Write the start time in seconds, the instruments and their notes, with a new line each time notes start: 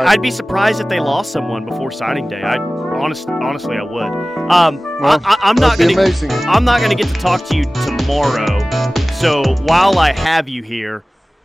Already playing: clean electric guitar D4 E4 A4 C#5
0.01 trumpet section F#4
0.13 tine electric piano B2 A3 D4 E4 F#4 C#5, trumpet section F#4
0.24 clean electric guitar D4 E4 A4 C#5
0.49 tine electric piano B2 A3 D4 E4 F#4 C#5, trumpet section D4
0.72 clean electric guitar D4 E4 A4
0.77 clean electric guitar C#5
0.97 tine electric piano B2 A3 D4 E4 F#4 C#5
1.34 tine electric piano B2 A3 D4 E4 F#4 C#5
1.70 tine electric piano E3 A3 B3 D4 F#4, clean electric guitar B3 E4 A4 D5
2.06 tine electric piano E3 A3 B3 D4 F#4
2.42 tine electric piano E3 A3 B3 D4 F#4, clean electric guitar E4 A4 D5, trumpet section A4
2.66 clean electric guitar B3 E4 A4
2.70 clean electric guitar D5
2.79 trumpet section F#4
2.91 tine electric piano E3 A3 B3 D4 F#4
3.27 tine electric piano E3 A3 B3 D4 F#4, trumpet section A4
3.39 trumpet section A4
3.63 tine electric piano E3 A3 B3 D4 F#4, clean electric guitar B3 E4 A4 D5
4.00 tine electric piano E3 A3 B3 D4 F#4, trumpet section B4
4.11 clean electric guitar B3 E4 A4 D5
4.36 tine electric piano E3 A3 B3 D4 F#4
4.84 trumpet section D5
5.33 trumpet section B4
5.45 trumpet section B4
5.56 analog synth bass B1, tine electric piano A3 C#4 D4 E4, clean electric guitar C#4 E4 A4 D5, kick, closed hi-hat, crash
5.70 analog synth bass B2, closed hi-hat
5.80 analog synth bass B2, clean electric guitar C#4 E4 A4 D5, finger snap, open hi-hat
5.94 analog synth bass B1, tine electric piano A3 C#4 D4 E4, closed hi-hat
6.05 analog synth bass B1, clean electric guitar C#4 E4 A4 D5, kick, snare, closed hi-hat
6.18 closed hi-hat
6.29 analog synth bass B2, tine electric piano D3 A3 E4, clean electric guitar C#4 E4 A4 D5, trumpet section A4, open hi-hat
6.41 clean electric guitar E4 A4 D5, closed hi-hat
6.54 analog synth bass B1, kick, closed hi-hat
6.66 clean electric guitar E4 A4 D5, trumpet section F#4, closed hi-hat
6.77 analog synth bass B2, tine electric piano A3 C#4 D4 E4, clean electric guitar C#4 E4 A4 D5, open hi-hat
6.91 closed hi-hat
7.02 analog synth bass B1, clean electric guitar A4 D5, kick, snare, closed hi-hat
7.14 tine electric piano A3 C#4 D4 E4, clean electric guitar E4 A4, finger snap, closed hi-hat
7.26 analog synth bass B2, open hi-hat
7.38 clean electric guitar E4 A4 D5, closed hi-hat
7.50 analog synth bass B1, tine electric piano A3 C#4 D4 E4, clean electric guitar C#4 E4 A4 D5, kick, closed hi-hat
7.63 analog synth bass B2, closed hi-hat
7.74 analog synth bass B2, clean electric guitar C#4 E4 A4 D5, trumpet section F#4, open hi-hat
7.87 analog synth bass B1, tine electric piano A3 C#4 D4 E4, trumpet section F#4, closed hi-hat
7.98 analog synth bass B1, clean electric guitar C#4 D5, kick, snare, closed hi-hat
8.11 snare, open hi-hat
8.22 analog synth bass B2, tine electric piano D3 A3 E4, clean electric guitar C#4 E4 A4 D5, trumpet section D4, open hi-hat
8.35 clean electric guitar E4 A4 D5, closed hi-hat
8.47 analog synth bass B1, kick, closed hi-hat
8.59 clean electric guitar E4 A4 D5, closed hi-hat
8.71 analog synth bass B2, tine electric piano A3 C#4 D4 E4, clean electric guitar C#4 E4 A4 D5, open hi-hat
8.84 closed hi-hat
8.95 analog synth bass B1, clean electric guitar C#4 E4 D5, kick, snare, closed hi-hat
9.08 tine electric piano A3 C#4 D4 E4, clean electric guitar E4 A4 D5, finger snap, closed hi-hat
9.20 analog synth bass B2, open hi-hat
9.32 clean electric guitar E4 A4 D5, closed hi-hat
9.44 analog synth bass E2, tine electric piano A3 B3 D4 F#4, clean electric guitar B3 E4 A4 D5, kick, closed hi-hat
9.57 analog synth bass E1, closed hi-hat
9.68 analog synth bass E1, clean electric guitar B3 E4 A4 D5, finger snap, open hi-hat
9.80 analog synth bass E2, tine electric piano A3 B3 D4 F#4, closed hi-hat
9.92 analog synth bass E2, clean electric guitar E4 A4 D5, kick, snare, closed hi-hat
10.05 closed hi-hat
10.16 analog synth bass E1, tine electric piano A3 B3 D4 F#4, clean electric guitar B3 E4 A4 D5, trumpet section A4, open hi-hat